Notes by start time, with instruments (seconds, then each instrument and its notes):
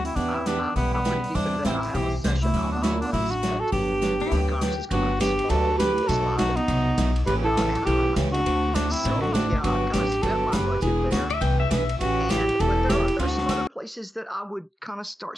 Already playing: upright bass D2
0.04 clarinet C4, cor anglais E4, open hi-hat
0.15 upright bass E2, steel-string acoustic guitar E3 B3 E4 G4, clarinet B3, cor anglais D4, kick, open hi-hat
0.34 clarinet C4, cor anglais E4
0.45 steel-string acoustic guitar E3 B3 E4 G4, clarinet B3, cor anglais D4, snare, closed hi-hat
0.75 upright bass B1, steel-string acoustic guitar E3 B3 E4 G4, clarinet G3, cor anglais B3, kick, open hi-hat
0.93 clarinet G3, cor anglais B3
1.04 steel-string acoustic guitar E3 B3 E4 G4, snare, closed hi-hat
1.24 open hi-hat
1.35 upright bass E2, steel-string acoustic guitar E3 G3 C4 E4 C5, clarinet G3, cor anglais D4, kick, open hi-hat
1.64 upright bass A1, steel-string acoustic guitar E3 G3 C4 E4 C5, clarinet C4, cor anglais E4, snare, closed hi-hat
1.83 open hi-hat
1.94 upright bass B1, steel-string acoustic guitar E3 G3 C4 E4 C5, clarinet E4, cor anglais G4, kick, open hi-hat
2.24 upright bass C2, steel-string acoustic guitar E3 G3 C4 E4 C5, snare, closed hi-hat
2.42 clarinet A3, cor anglais E4, open hi-hat
2.54 upright bass D2, steel-string acoustic guitar D3 F#3 A3 D4 F#4, kick, open hi-hat
2.72 clarinet B3, cor anglais D4
2.82 steel-string acoustic guitar D3 F#3 A3 D4 F#4, clarinet A3, cor anglais E4, snare, closed hi-hat
3.01 clarinet B3, cor anglais D4, open hi-hat
3.12 upright bass A1, steel-string acoustic guitar D3 F#3 A3 D4 F#4, clarinet A3, cor anglais E4, kick, open hi-hat
3.31 clarinet D4, cor anglais F#4
3.42 steel-string acoustic guitar D3 F#3 A3 D4 F#4, snare, closed hi-hat
3.60 clarinet F#4, cor anglais A4
3.72 upright bass G1, steel-string acoustic guitar D3 F#3 B3 D4 G4, clarinet D4, cor anglais G4, kick, open hi-hat
4.02 steel-string acoustic guitar D3 F#3 B3 D4 G4, snare, closed hi-hat
4.20 pedal steel guitar E4, open hi-hat
4.31 upright bass D2, steel-string acoustic guitar D3 F#3 B3 D4 G4, pedal steel guitar G4, kick, open hi-hat
4.50 pedal steel guitar G4
4.61 steel-string acoustic guitar D3 F#3 B3 D4 G4, snare, closed hi-hat
4.90 upright bass G1, steel-string acoustic guitar D3 F#3 B3 D4 G4, clarinet D4, cor anglais F#4, kick, ride
5.20 steel-string acoustic guitar D3 F#3 B3 D4 G4, clarinet D4, cor anglais G4, kick, snare, hi-hat pedal, ride
5.39 ride
5.49 upright bass D2, steel-string acoustic guitar D3 F#3 B3 D4 G4, clarinet F#4, cor anglais A4, kick, ride
5.78 steel-string acoustic guitar D3 F#3 B3 D4 G4, clarinet G4, cor anglais B4, kick, snare, hi-hat pedal, ride
5.98 ride
6.07 upright bass B1, steel-string acoustic guitar B2 F#3 A3 D#4 F#4, clarinet F#4, cor anglais A4, kick, ride
6.38 steel-string acoustic guitar B2 F#3 A3 D#4 F#4, clarinet D#4, cor anglais F#4, kick, snare, hi-hat pedal, ride
6.55 clarinet B3, cor anglais D#4, ride
6.68 upright bass C2, steel-string acoustic guitar B2 F#3 A3 D#4 F#4, kick, ride
6.98 upright bass B1, steel-string acoustic guitar B2 F#3 A3 D#4 F#4, kick, snare, hi-hat pedal, ride
7.16 ride
7.26 upright bass A1, steel-string acoustic guitar C#3 E3 A3 C#4 G4, clarinet G4, cor anglais B4, kick, ride
7.44 clarinet E4, cor anglais A4
7.57 steel-string acoustic guitar C#3 E3 A3 C#4 G4, kick, snare, hi-hat pedal, ride
7.75 ride
7.85 upright bass B1, steel-string acoustic guitar C#3 E3 A3 C#4 G4, clarinet E4, cor anglais G4, kick, ride
8.16 upright bass C#2, steel-string acoustic guitar C#3 E3 A3 C#4 G4, kick, snare, hi-hat pedal, ride
8.32 clarinet D4, cor anglais F#4, ride
8.46 upright bass D2, steel-string acoustic guitar D3 A3 C4 F#4 A4, kick, ride
8.73 steel-string acoustic guitar D3 A3 C4 F#4 A4, clarinet A3, cor anglais D4, kick, snare, hi-hat pedal, ride
8.91 clarinet C4, cor anglais E4, ride
9.05 upright bass A1, steel-string acoustic guitar D3 A3 C4 F#4 A4, kick, ride
9.21 clarinet D4, cor anglais F#4
9.33 steel-string acoustic guitar D3 A3 C4 F#4 A4, clarinet A3, cor anglais D4, kick, snare, hi-hat pedal, ride
9.53 kick
9.63 upright bass G1, steel-string acoustic guitar D3 F#3 B3 D4 G4, clarinet D4, cor anglais F#4, kick, ride
9.92 upright bass A1, steel-string acoustic guitar D3 F#3 B3 D4 G4, clarinet D4, cor anglais G4, kick, snare, hi-hat pedal, ride
10.12 ride
10.22 upright bass G1, steel-string acoustic guitar D3 F#3 B3 D4 G4, clarinet F#4, cor anglais A4, kick, ride
10.52 upright bass F#1, steel-string acoustic guitar D3 F#3 B3 D4 G4, clarinet G4, cor anglais B4, kick, snare, hi-hat pedal, ride
10.81 upright bass E1, steel-string acoustic guitar E3 B3 D4 G#4, clarinet E4, cor anglais G#4, kick, ride
11.11 upright bass D2, steel-string acoustic guitar E3 B3 D4 G#4, clarinet D4, cor anglais F#4, kick, snare, hi-hat pedal, ride
11.30 pedal steel guitar E5, ride
11.41 upright bass C2, steel-string acoustic guitar E3 B3 D4 G#4, pedal steel guitar G5, kick, ride
11.60 pedal steel guitar E5
11.71 upright bass B1, steel-string acoustic guitar E3 B3 D4 G#4, pedal steel guitar E5, kick, snare, hi-hat pedal, ride
11.89 ride
12.00 upright bass A1, steel-string acoustic guitar C#3 E3 A3 C#4 G4, clarinet C#4, cor anglais F#4, kick, ride
12.29 steel-string acoustic guitar C#3 E3 A3 C#4 G4, clarinet E4, cor anglais G4, kick, snare, hi-hat pedal, ride
12.49 ride
12.60 upright bass E1, steel-string acoustic guitar C#3 E3 A3 C#4 G4, clarinet E4, cor anglais A4, kick, ride
12.89 steel-string acoustic guitar C#3 E3 A3 C#4 G4, clarinet E4, cor anglais G4, kick, snare, hi-hat pedal, ride
13.08 ride
13.19 upright bass D2, steel-string acoustic guitar D3 A3 C4 F#4 A4, clarinet D4, cor anglais F#4, kick, ride
13.37 snare
13.49 steel-string acoustic guitar D3 A3 C4 F#4 A4, kick, snare, hi-hat pedal, ride